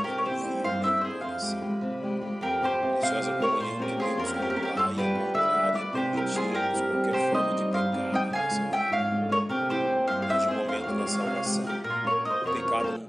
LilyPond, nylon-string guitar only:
\new Staff \with { instrumentName = "Nylon-string guitar" } { \time 6/8 \key f \minor \tempo 4. = 102 c8 <bes c' e'>8 <bes c' e'>8 g,8 <bes c' e'>8 <bes c' e'>8 | f,8 <aes f' g'>8 <aes f' g'>8 c8 <aes f' g'>8 <aes f' g'>8 | f,8 <c' f' g'>8 <c' f' g'>8 c8 <c' f' g'>8 <c' f' g'>8 | bes,8 <bes c' des'>8 <bes c' des'>8 f,8 <bes c' des'>8 <bes c' des'>8 |
g,8 <g b f'>8 <g b f'>8 d8 <g b f'>8 <g b f'>8 | c8 <g c' e'>8 <g c' e'>8 g,8 <g c' e'>8 <g c' e'>8 | c8 <g c' ees'>8 <g c' ees'>8 g,8 <g c' ees'>8 <g c' ees'>8 | des8 <aes des' f'>8 <aes des' f'>8 aes,8 <aes des' f'>8 <aes des' f'>8 |
c8 <bes c' e'>8 <bes c' e'>8 g,8 <bes c' e'>8 <bes c' e'>8 | f,8 <aes f' g'>8 <aes f' g'>8 c8 <aes f' g'>8 <aes f' g'>8 | \key bes \minor bes,8 <bes des' f'>8 <bes des' f'>8 f,8 <bes des' f'>8 <bes des' f'>8 | }